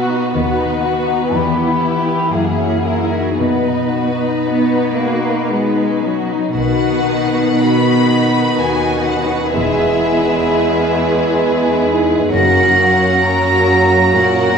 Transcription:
Already playing: B2 A#3 B3 F#4 B4
0.02 F#4
0.11 D#4
0.34 D#2 D#3 B3 B4 F#5
0.59 D#4
0.67 B3
0.83 F#4
1.01 F#4
1.10 D#4
1.35 E2 E3 G3 E4 G4 B5
1.59 B3
1.68 E4
1.84 E4
2.00 E4 G4
2.08 G4
2.33 F#2 A#3 G#4 E5
2.42 F#5
2.50 E5
2.60 C#4 F#5
2.68 A#3 E5
2.77 F#5
2.85 E4 A#4 E5
2.95 F#5
3.03 D#4 G#4 E5
3.10 F#4
3.38 B2 B3 D#4 B4 D#5
3.66 D#4
3.76 B3
3.94 F#4
4.11 D#4
4.19 D#4
4.46 B3 F#4
4.72 D#4
4.80 G#4
4.98 A#3 F#4
5.14 F#4
5.26 D#4
5.49 G#3 B3 D#4
5.79 D#4
5.85 C#4
6.04 F#3 F#4
6.20 D#4
6.32 D#4
6.54 B1 B2 D#3 B3 D#4 F#5 B6
6.58 F#4 B4
6.89 B3
7.26 D#4
7.61 B3 D#4 F#4 B4 B5
7.95 G#4
8.28 F#4
8.60 D#2 D#4 G#5
8.92 C#4
9.06 F#5
9.24 D#4
9.52 E1 E2 G#3 B3 E4 G#4 B4 E5
9.85 B3
10.16 E4
10.47 G#4
10.78 A#4
11.10 G#4
11.41 E4
11.72 D#4
12.03 E4
12.31 F#1 F#2 F#3 A#3 C#4 F#4 A#4 F#5 A#6
12.63 A#3
12.95 C#4
13.24 F#3 C#4 F#4 A#4 A#5
13.55 G#4
13.86 F#4
14.16 A#2 F#3 C#4 F#4 A#4 F#5
14.47 B3

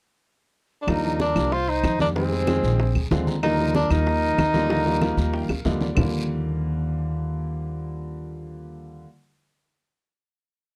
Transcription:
0.82 D4
0.87 D#2 F3 G3 A#3 D4 D#4 A#4, high bongo, high conga, long guiro, claves
1.04 F3 G3 A#3 D4, high conga
1.20 D4 A#4, high bongo, high conga, short guiro
1.36 C2 F3 G3 A#3 D4, short guiro, claves
1.52 F4 C5, high bongo, high conga, long guiro
1.68 D#4 C5, high conga
1.83 F2, high bongo, low bongo, high conga, short guiro, claves
1.99 D#3 G3 A#3 D4 A#4, high conga, short guiro
2.15 D#3 G3 G#3 C4 G#4, high bongo, high conga, long guiro
2.31 D#3 G3 G#3 C4, high bongo, high conga
2.47 D#3 F3 G#3 C4, high bongo, high conga, short guiro, claves
2.63 A#1, high conga, short guiro
2.79 high bongo, high conga, long guiro
2.95 D2, high bongo, high conga, claves
3.11 D#2 D3 F3 G#3 C4 F5, high bongo, low bongo, high conga, short guiro
3.27 A#5, high bongo, high conga, short guiro
3.43 D3 F3 G3 A#3 D#4 A#4, high bongo, long guiro, claves
3.59 D3 F3 G3 A#3, high conga
3.75 D4 A#4, high bongo, high conga, short guiro
3.90 D#2 D#3 F3 G3 A#3 D#4 A#4, high conga, short guiro, claves
4.06 high bongo, high conga, long guiro
4.22 high conga
4.38 D#2, high bongo, low bongo, high conga, short guiro, claves
4.54 D3 F3 G3 A#3, high conga, short guiro
4.69 D3 F3 G3 A#3, high bongo, long guiro
4.85 D3 F3 G3 A#3, high bongo, high conga
5.01 D#3 F3 G3 A#3, high bongo, high conga, short guiro, claves
5.17 D#2 A#5, high conga, short guiro
5.33 G5, high bongo, high conga, long guiro
5.42 F5
5.49 D2, high bongo, high conga, claves
5.65 D#2 D3 F3 G3 A#3 D#5, high conga, short guiro
5.81 D5, low bongo, high conga, short guiro
5.95 D#2 D3 F3 G3, low bongo, low conga, long guiro, claves
5.99 A#3

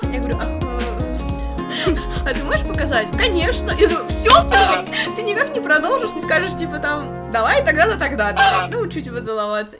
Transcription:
0.02 A#1 C#3 F3 A#3 C#4 F4 C5 C#5, kick, closed hi-hat
0.23 closed hi-hat
0.32 A#1 F4, kick
0.42 D#4, closed hi-hat
0.52 F2
0.61 A#1 F4, kick, closed hi-hat
0.80 snare, clap, closed hi-hat
1.00 A#1 D#4, kick, closed hi-hat
1.19 C#2 C3 F3 C#4, closed hi-hat
1.29 A#1, kick
1.39 closed hi-hat
1.57 F3 G#3 C4 D#4 F4 G#4, closed hi-hat
1.77 D#4, closed hi-hat
1.87 F1, kick
1.97 F4, closed hi-hat
2.16 F1, kick, open hi-hat
2.26 D#4
2.35 snare, clap, closed hi-hat
2.45 C#4
2.55 F1, kick, closed hi-hat
2.65 D#4
2.74 F2, kick, closed hi-hat
2.93 F3 C4 D#4 F4 G#4, closed hi-hat
3.12 C#2 C#3 G#3 C#4 F4 G#4, kick, closed hi-hat
3.32 closed hi-hat
3.42 C#2 F4, kick
3.52 D#4, closed hi-hat
3.71 C#2 F4, kick, closed hi-hat
3.90 snare, clap, closed hi-hat
4.10 C#2 D#4, kick, closed hi-hat
4.29 C#2 G#2 F3 C#4, closed hi-hat
4.39 C#2, kick
4.49 closed hi-hat
4.68 A#3 F#4
4.87 D#4
5.07 F4
5.36 D#4
5.55 C#4
5.74 D#4
6.03 F4
6.23 C#2 C3 F3 A#3 C4 F4

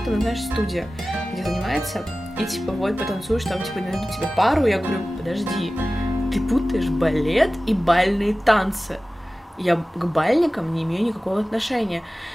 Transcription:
Already playing: A#1 F2 G#5
0.05 C4 F4
0.20 C2 C3 F5
0.50 D2 D3 C4 F4 C5 G#5
0.82 D#2 D#3
0.99 G5
1.13 G3 A#3 D#4 G4 D#5 G5
1.44 A#1 G#2 D#5
1.61 D5
1.74 G2 A#3 G4 D#5 G5
2.06 F2 F5
2.36 F3 G#3 C4 F4 C5 G#5
2.52 C4 F4
2.67 C2 C3
2.98 D3 C4 F4 C5 G#5
3.29 D#2 D#3
3.46 G5
3.60 G3 A#3 D#4 G4 D#5 G5
3.91 A#1 G#2 D#5
4.08 D#5
4.22 G2 A#3 G4 D#5 G5
4.40 F5
4.53 F2
4.83 F3 G#3 C4 F4 C5 G#5
5.00 C4 F4
5.16 C2 C3
5.46 F3 G#3 C4 F4 C5 G#5
5.62 C4 F4
5.76 F1 F2 C3 F3 G#3 C4 F4 C5 G#5

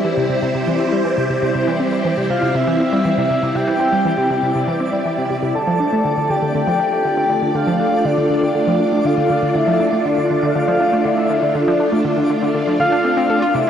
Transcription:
Already playing: G3 C4 E4 C5 D5
0.05 E3
0.17 C3
0.30 C3
0.42 C3
0.55 C3
0.67 E3
0.80 C4
0.92 G3
1.05 E3
1.18 C3
1.30 C3
1.42 C3
1.55 C3
1.68 E3
1.80 C4
1.92 G3
2.05 E3
2.17 C3
2.30 C3 F5
2.42 C3
2.55 C3 E5
2.67 E3
2.80 C4
2.93 G3
3.05 E3
3.14 C3 D5
3.30 C3
3.43 C3
3.55 C3 G5
3.67 E3
3.80 C4
3.92 G3
4.05 E3
4.18 C3
4.30 C3
4.43 C3
4.55 C3
4.68 E3
4.80 C4
4.93 G3
5.05 E3
5.18 C3
5.30 C3
5.43 C3
5.55 D3 A3 D5 A5
5.67 F3
5.80 D4 F4
5.93 A3
6.00 D4
6.05 D3
6.17 D3
6.30 D3 G5
6.42 D3
6.55 D3
6.67 F3
6.80 D4
6.92 A3
7.05 D3
7.17 D3
7.30 D3
7.42 D3
7.55 D3 F5
7.67 F3
7.80 D4
7.92 A3
8.05 D3 D5
8.18 D3
8.30 D3
8.43 D3
8.55 D3
8.67 F3
8.80 D4
8.92 A3
9.05 D3 F5
9.18 D3
9.30 D3
9.43 D3
9.55 D3 E5
9.67 F3
9.80 D4
9.93 A3
10.05 D3 D5
10.18 D3
10.30 D3
10.43 D3
10.55 D3 F5
10.68 F3
10.80 D4
10.93 A3
11.05 D3 E5
11.18 D3
11.30 D3
11.42 D3
11.55 D3 D5
11.68 F3
11.80 D4
11.92 A3
12.05 D3
12.17 D3
12.30 D3
12.42 D3
12.55 D3
12.67 F3
12.80 D3 F5
12.92 D4
13.05 C4
13.17 C4
13.30 A4
13.42 F4
13.54 C3 G3 E5

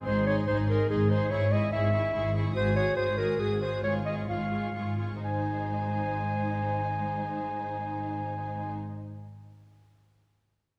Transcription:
0.05 G#1 G#2 D#4 G#4 C5 C6
0.26 D#4 G#4 C#5 C6
0.47 G#1 G#2 D#4 G#4 C5 C6
0.68 D#4 G#4 A#4 C6
0.89 G#1 G#2 D#4 G#4 C6
1.10 D#4 G#4 C5 C6
1.31 G#1 G#2 E4 G#4 C#5 C#6
1.52 E4 G#4 D#5 C#6
1.72 G#1 G#2 E4 G#4 E5 C#6
1.93 E4 G#4 C#6
2.13 G#1 G#2 E4 G#4 C#6
2.35 E4 G#4 C#6
2.55 G#1 G#2 F#4 G#4 C5 D#6
2.75 F#4 G#4 C#5 D#6
2.97 G#1 G#2 F#4 G#4 C5 D#6
3.18 F#4 G#4 A#4 D#6
3.39 G#1 G#2 F#4 G#4 D#6
3.61 F#4 G#4 C5 D#6
3.83 G#1 G#2 F4 G#4 C#5 C#6
4.05 F4 G#4 D#5 C#6
4.28 G#1 G#2 F4 G#4 F5 C#6
4.51 F4 G#4 C#6
4.75 G#1 G#2 F4 G#4 C#6
4.99 F4 G#4 C#6
5.24 G#1 G#2 D#4 C5 G#5

